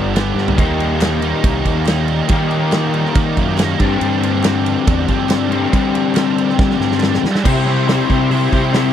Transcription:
Already playing: G1 G2 D3 G3 B3 D4 G4
0.13 G2 D3 G3 B3 D4, snare, ride
0.35 G2, snare
0.48 floor tom
0.56 D#2 D#3 G3 A#3 D#4, kick, ride
0.61 G4
0.80 ride
1.02 snare, clap, ride
1.21 D#3 G3 A#3 D#4, ride
1.44 C2, kick, ride
1.65 D#2, kick, ride
1.86 D#3 G3 A#3 D#4, snare, clap, ride
2.08 ride
2.29 D#3 G3 A#3 D#4 G4, kick, ride
2.51 ride
2.72 snare, clap, ride
2.93 D#3 G3 A#3 D#4, ride
3.05 snare
3.15 D#3, kick, ride
3.37 F#2, kick, ride
3.57 D#3 G3 A#3 D#4, snare, clap, ride
3.79 G2 D3 G3 C4 D4, kick, ride
3.83 G4
4.01 G2, ride
4.23 ride
4.43 G2 D3 G3 C4 D4, snare, clap, ride
4.66 ride
4.87 E2, kick, ride
5.08 G2 D3 G3 C4 D4, kick, ride
5.29 snare, clap, ride
5.51 G2 D3 G3 C4 D4 G4, ride
5.73 G3, kick, ride
5.95 ride
6.15 G2 D3 G3 C4 D4, snare, clap, ride
6.38 ride
6.49 snare
6.59 G3, kick, snare
6.71 snare
6.79 G2 D3 G3 C4 D4, snare
6.92 snare
7.00 snare, clap
7.14 snare
7.23 G3, snare
7.35 snare
7.44 C3 G3 C4 E4 G4 C5 E5 C6, kick, crash
7.65 C3 G3 C4 E4 G4 C5
7.87 C3 G3 C4 E4 G4 C5, snare, open hi-hat
8.09 C3 G3 C4 E4 G4 C5, kick
8.29 C3 G3 C4 E4 G4 C5, open hi-hat
8.51 C3 G3 C4 E4 G4 C5, kick
8.72 C3 G3 C4 E4 G4 C5, snare, open hi-hat

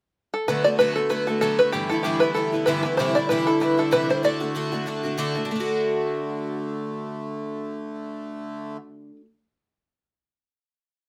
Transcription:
0.34 A4
0.48 D3 F#3 A3 B3 F#4 B4
0.64 A3 B3 F#4 D5
0.79 D3 F#3 A3 B3 F#4 B4
0.96 A3 B3 F#4 A4
1.09 F#3 A3 B3 F#4 B4
1.27 A3 B3 F#4 A4
1.41 D3 F#3 A3 B3 F#4 A4
1.59 A3 B3 F#4 B4
1.72 G2 D3 E3 G3 B3 E4 G4
1.89 E3 G3 B3 E4 A4
2.03 G2 D3 E3 G3 B3 E4 G4
2.20 E3 G3 B3 E4 B4
2.34 E3 G3 B3 E4 A4
2.52 E3 G3 B3 E4
2.66 G2 D3 E3 G3 B3 E4 B4
2.83 E3 G3 B3 E4 B4
2.97 C3 E3 G3 D4 E4 C5
3.15 G3 D4 E4 D5
3.29 C3 E3 G3 D4 E4 B4
3.46 G3 D4 E4 A4
3.60 E3 G3 D4 E4 B4
3.77 G3 D4 E4 A4
3.91 C3 E3 G3 D4 E4 B4
4.09 G3 D4 E4 C5
4.23 D3 A3 D4 F#4 D5
4.40 A3 D4 F#4
4.55 D3 A3 D4 F#4
4.72 A3 D4 F#4
4.86 D3 A3 D4 F#4
5.03 A3 D4 F#4
5.17 D3 A3 D4 F#4
5.35 A3 D4 F#4
5.45 D3
5.50 D3 A3
5.55 D4
5.60 F#4

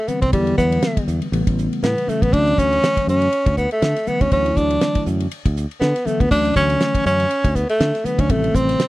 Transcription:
0.08 D3 E3 G3 B3 C4, muted fingered electric bass stroke, hi-hat pedal
0.21 C2 C4, kick, ride
0.32 E2 D3 E3 F#3 G3 B3, kick, ride
0.47 ride
0.58 E2 B3, kick, hi-hat pedal
0.72 ride
0.82 snare, ride
0.97 kick, ride
1.08 E2, hi-hat pedal
1.22 ride
1.32 A1 C#3 E3 G3 A3 B3, ride
1.47 A1, kick, ride
1.58 hi-hat pedal
1.73 ride
1.83 A2 B3, snare, ride
1.98 ride
2.07 C#3 E3 G3 A3 C#4, muted fingered electric bass stroke, hi-hat pedal
2.22 A1 B3, kick, ride
2.32 D2 D3 E3 F#3 A3 C#4 D4, kick, ride
2.47 ride
2.58 D2 C#4, kick, hi-hat pedal
2.73 ride
2.84 snare, ride
2.97 kick, ride
3.07 F#2 C#4, hi-hat pedal
3.22 ride
3.33 ride
3.46 D2, kick, ride
3.57 B3, kick, hi-hat pedal
3.71 A3, ride
3.82 D3, snare, ride
3.96 snare, ride
4.07 D3 E3 F#3 A3 B3, muted fingered electric bass stroke, hi-hat pedal
4.21 D2 C#4, kick, ride
4.31 D2 D3 E3 F#3 A3 C#4 E4, kick, ride
4.46 ride
4.56 D2 D4, kick, hi-hat pedal
4.70 ride
4.81 snare, ride
4.95 kick, ride
5.06 F#2, hi-hat pedal
5.20 ride
5.31 ride
5.45 D2, kick, ride
5.57 hi-hat pedal
5.71 ride
5.80 D3 B3, snare, ride
5.96 snare, ride
6.05 D3 E3 F#3 A3 B3, muted fingered electric bass stroke, hi-hat pedal
6.20 D2 B3, kick, ride
6.31 D2 D3 E3 F#3 A3 C#4 D4, kick, crash
6.45 ride
6.56 D2 C#4, kick, hi-hat pedal
6.70 ride
6.80 snare, ride
6.95 kick, ride
7.06 F#2 C#4, snare, hi-hat pedal
7.20 ride
7.31 ride
7.44 D2, kick, ride
7.55 B3, kick, hi-hat pedal
7.69 A3, ride
7.80 D3, snare, ride
7.95 snare, ride
8.04 D3 E3 F#3 A3 B3 D4, muted fingered electric bass stroke, hi-hat pedal
8.19 D2 C#4, kick, ride
8.29 A1 C3 D#3 G3 A3 C4, kick, ride
8.44 ride
8.54 A1 C4, kick, hi-hat pedal
8.69 snare, ride
8.80 snare, ride

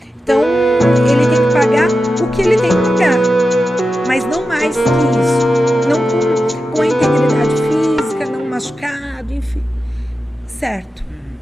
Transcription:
0.27 A4
0.42 B4
0.80 B2 A3 E4 B4 C#5, shaker
0.96 shaker
1.08 shaker
1.23 shaker
1.35 shaker
1.50 shaker
1.62 A4, shaker
1.77 shaker
1.89 shaker
2.04 shaker
2.17 shaker
2.43 A4, shaker
2.58 B4, shaker
2.69 F#3 E4 G#4 A#4, shaker
2.78 B4
2.84 shaker
2.97 B4, shaker
3.12 shaker
3.24 shaker
3.39 shaker
3.51 shaker
3.66 shaker
3.78 F#4, shaker
3.93 shaker
4.05 shaker
4.20 shaker
4.33 shaker
4.59 A4, shaker
4.73 A#4, shaker
4.85 C3 A#3 D4 F4, shaker
5.00 shaker
5.13 A#4, shaker
5.28 shaker
5.40 shaker
5.55 shaker
5.67 shaker
5.82 shaker
5.94 A4, shaker
6.09 shaker
6.21 shaker
6.36 shaker
6.49 shaker
6.75 A4, shaker
6.90 B4, shaker
7.02 D3 C4 E4 G4, shaker
7.17 shaker
7.29 A4, shaker
7.44 shaker
7.56 shaker
7.71 shaker
7.83 shaker
7.98 cross-stick, shaker
8.10 G4, shaker
8.25 shaker
8.64 D3 C4 E4 F#4

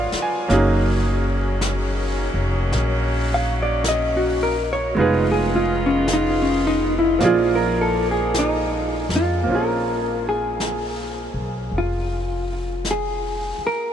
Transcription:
Already playing: D3 F3 B3 C#4 D4 F4 G#4 A#4 B4 C#5 D5 F5
0.12 muted upright bass stroke, snare
0.22 G#5
0.48 F#1 D#3 F#3 A#3 C#4 D#4, brush sweep, snare
0.53 G#4
1.61 brush sweep, snare, hi-hat pedal
2.34 F1
2.72 A#1, brush sweep, snare
3.34 F5
3.63 D5
3.84 brush sweep, snare, hi-hat pedal
3.88 D#5
4.17 F#4
4.43 A#4
4.73 C#5
4.95 F1 D#3 G#3 B3 D#4 F4, brush sweep
5.00 G#4 B4
5.32 G#4
5.56 F4
5.86 C#4
6.08 brush sweep, snare, hi-hat pedal
6.13 D#4
6.42 C#4
6.67 D#4
6.98 E4
7.19 A#1 F3 A#3 F4 D5, brush sweep, snare
7.24 F4 G#4
7.55 A#4
7.81 A4
8.11 G#4
8.34 brush sweep, snare, hi-hat pedal
8.39 D#4
9.09 F2, snare
9.16 F4
9.43 A#1 A#3 C4, brush sweep
9.49 C#4 F4
9.55 G#4 A#4
10.29 G#4
10.60 brush sweep, snare, hi-hat pedal
11.34 B1
11.72 F1, brush sweep
11.78 F4
12.85 brush sweep, snare, hi-hat pedal
12.91 G#4
13.58 muted upright bass stroke
13.67 A#4

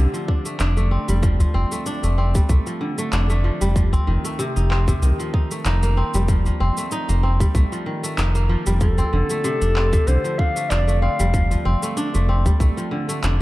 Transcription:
Already playing: D3 A3 C4 D4
0.14 F3, shaker
0.28 D4, kick
0.45 A3, shaker
0.60 F1 D4, clap, shaker
0.77 A3, shaker
0.91 C4
1.08 F1 G3, shaker
1.23 F3, kick, shaker
1.40 F3, udu, shaker
1.54 F1 C4
1.72 A3, shaker
1.86 D4, shaker
2.03 F1 A3, shaker
2.18 C4
2.35 G3, kick, udu, shaker
2.49 C2 A3, kick, shaker
2.67 F3, shaker
2.81 D3
2.98 A3, shaker
3.12 F1 D4, clap, shaker
3.30 A3, shaker
3.44 F3
3.61 F1 G3, shaker
3.76 F3, kick, shaker
3.93 C4, udu, shaker
4.07 F1 D#3
4.25 A3, shaker
4.39 C3, shaker
4.56 F1 D#4, shaker
4.71 C4, clap
4.88 C3, kick, udu, shaker
5.02 C2 D#3, shaker
5.19 F3, shaker
5.34 D#4, kick
5.51 A3, shaker
5.65 F1 D#4, clap, shaker
5.83 A#3, shaker
5.97 C4
6.14 F1 G3, shaker
6.28 F3, kick, shaker
6.46 F3, udu, shaker
6.60 F1 C4
6.77 A3, shaker
6.92 D#4, shaker
7.09 F1 A#3, shaker
7.23 C4
7.40 G3, kick, udu, shaker
7.55 C2 A3, kick, shaker
7.72 F3, shaker
7.86 D#3
8.03 A3, shaker
8.18 F1 D#4, clap, shaker
8.35 A#3, shaker
8.49 F3
8.66 F1 G3, shaker
8.81 F3 A4, kick, shaker
8.98 C4, udu, shaker
9.13 F1 D3
9.30 A3, shaker
9.44 C3, shaker
9.61 F1 D4, shaker
9.76 C4, clap
9.93 C3, kick, udu, shaker
10.07 C2 D3 C5, shaker
10.24 F3, shaker
10.39 D4 F5, kick
10.56 A3, shaker
10.70 F1 D4 D5, clap, shaker
10.88 A3, shaker
11.02 C4 F5
11.19 F1 G3, shaker
11.34 F3, kick, shaker
11.51 F3, udu, shaker
11.65 F1 C4
11.83 A3, shaker
11.97 D4, shaker
12.15 F1 A3, shaker
12.29 C4
12.45 G3, kick, udu, shaker
12.60 C2 A3, kick, shaker
12.77 F3, shaker
12.91 D3
13.09 A3, shaker
13.23 F1 D4, clap, shaker

